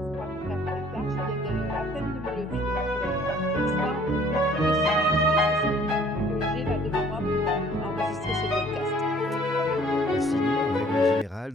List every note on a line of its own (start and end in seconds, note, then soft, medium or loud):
0.00 0.33 C#2 soft
0.00 0.37 F#2 soft
0.00 0.16 F#3 soft
0.00 1.30 A3 soft
0.00 0.78 C#4 soft
0.00 1.13 F#4 soft
0.17 0.42 E4 soft
0.17 0.37 F#4 soft
0.17 0.37 A4 soft
0.17 0.38 C#5 soft
0.44 0.85 F#1 medium
0.44 1.50 F#2 soft
0.44 0.86 F#2 medium
0.44 0.96 F#4 medium
0.62 1.51 C#3 soft
0.70 0.90 C#5 soft
0.70 0.90 F#5 soft
0.70 0.90 A5 soft
0.79 1.81 C#4 soft
0.96 1.38 C#2 medium
0.96 1.47 G#4 medium
0.96 2.55 A4 soft
1.14 1.98 F#4 soft
1.21 1.41 C#5 soft
1.21 1.41 F#5 soft
1.21 1.41 A5 soft
1.31 1.64 A3 soft
1.48 1.89 A1 medium
1.48 2.54 A2 soft
1.48 1.90 A2 soft
1.48 2.00 F#4 medium
1.65 2.54 A3 soft
1.74 1.94 C#5 soft
1.74 1.94 F#5 soft
1.74 1.93 A5 soft
1.82 2.16 C#4 soft
1.99 2.41 A1 medium
1.99 2.41 A2 medium
1.99 2.08 C#4 medium
1.99 3.02 F#4 soft
2.17 2.54 C#4 soft
2.26 2.34 A4 medium
2.26 2.46 C#5 soft
2.26 2.46 F#5 soft
2.26 2.45 A5 soft
2.35 3.37 F#3 soft
2.51 2.93 B1 medium
2.51 3.57 B2 soft
2.51 2.93 B2 medium
2.51 3.03 B4 medium
2.69 4.61 B3 soft
2.78 2.97 D5 medium
2.78 2.97 F#5 soft
2.78 2.97 F#5 medium
2.86 3.19 D4 soft
3.03 3.45 F#1 medium
3.03 3.45 F#2 medium
3.03 3.88 F#4 soft
3.03 3.56 C#5 medium
3.20 4.41 D4 soft
3.29 3.49 D5 medium
3.29 3.49 F#5 medium
3.38 3.71 F#3 soft
3.55 3.96 D2 medium
3.55 4.61 D3 soft
3.55 3.96 D3 medium
3.55 3.82 B4 medium
3.72 5.65 F#3 soft
3.81 3.94 G#4 medium
3.81 4.01 D5 medium
3.81 4.01 F#5 medium
3.81 4.01 B5 medium
3.90 4.24 F#4 soft
3.95 4.08 A4 medium
4.07 4.48 D2 medium
4.07 4.49 D3 medium
4.07 4.33 B4 medium
4.07 4.61 D5 soft
4.25 4.93 F#4 soft
4.34 4.59 C#5 medium
4.34 4.53 D5 medium
4.34 4.53 F#5 medium
4.34 4.54 B5 medium
4.42 4.61 D4 soft
4.59 5.00 D#2 medium
4.59 5.65 D#3 medium
4.59 5.00 D#3 medium
4.59 5.61 D#5 loud
4.77 5.79 G#3 soft
4.85 4.94 F#5 medium
4.85 4.94 G#5 medium
4.85 4.93 C6 soft
4.94 5.65 F#4 medium
5.11 5.52 D#2 medium
5.11 5.52 D#3 medium
5.11 5.65 C5 soft
5.30 6.31 G#4 soft
5.37 5.45 F#5 soft
5.37 5.45 G#5 medium
5.37 5.46 C6 soft
5.47 5.66 C4 soft
5.63 6.04 C#2 medium
5.63 6.04 C#3 medium
5.63 6.69 C#3 medium
5.63 5.89 G#4 medium
5.80 6.69 G#3 soft
5.90 5.98 E5 medium
5.90 5.98 G#5 soft
5.90 5.98 G#5 medium
5.98 6.69 E4 soft
6.15 6.56 G#1 medium
6.15 6.56 G#2 medium
6.15 6.69 C#5 soft
6.32 6.69 G#4 soft
6.41 6.49 E5 medium
6.41 6.49 G#5 soft
6.41 6.50 G#5 soft
6.51 6.70 C#4 soft
6.66 7.09 F#1 medium
6.66 7.09 F#2 medium
6.66 7.75 F#2 medium
6.66 6.74 A4 medium
6.85 7.74 D#3 soft
6.93 7.01 F#4 medium
6.93 7.02 D#5 soft
6.93 7.02 F#5 soft
6.93 7.02 A5 soft
7.02 7.74 D#4 soft
7.19 7.61 F#1 medium
7.19 7.61 F#2 medium
7.19 7.74 F#4 soft
7.19 7.58 G#4 medium
7.37 7.74 A4 soft
7.46 7.54 D#5 soft
7.46 7.54 F#5 soft
7.46 7.55 A5 soft
7.55 7.74 F#3 soft
7.59 7.72 F#4 medium
7.72 8.14 G#1 soft
7.72 8.24 G#2 soft
7.72 8.14 G#2 soft
7.72 8.24 E4 medium
7.90 8.27 C#4 soft
7.99 8.07 C#5 soft
7.99 8.07 E5 soft
7.99 8.08 G#5 soft
8.08 8.28 E4 soft
8.08 8.60 G#4 soft
8.25 8.67 G#1 medium
8.25 8.80 G#2 soft
8.25 8.67 G#2 soft
8.25 8.62 F#4 medium
8.25 8.50 C6 soft
8.43 8.80 C4 soft
8.51 8.59 D#5 soft
8.51 8.60 D#6 soft
8.60 9.76 C#3 soft
8.60 8.80 D#4 soft
8.60 8.73 G#4 soft
8.65 9.68 C#4 soft
8.65 8.78 A4 medium
8.69 9.72 E4 soft
8.74 9.19 C#4 medium
8.74 9.77 G#4 soft
8.74 9.16 G#4 medium
8.78 9.78 E4 soft
9.06 9.24 E5 soft
9.18 9.23 A4 soft
9.29 9.71 G#3 medium
9.29 9.68 B4 medium
9.56 9.76 E5 soft
9.64 10.79 E2 soft
9.69 10.71 C#4 soft
9.69 9.82 A4 medium
9.73 10.84 E4 soft
9.78 10.23 E3 medium
9.78 10.86 G#4 soft
9.78 10.07 G#4 medium
9.82 10.84 C#4 soft
10.08 10.16 F#4 medium
10.08 10.27 C#5 soft
10.34 10.75 E3 medium
10.34 10.72 G#4 medium
10.60 10.80 C#5 soft
10.68 11.21 F#2 soft
10.72 11.21 C#4 soft
10.72 10.79 B4 medium
10.77 11.21 D#4 soft
10.81 11.21 F#4 soft
10.86 11.21 F#3 soft
10.86 11.21 C#4 soft
10.86 11.21 A4 medium
10.86 11.21 C#5 soft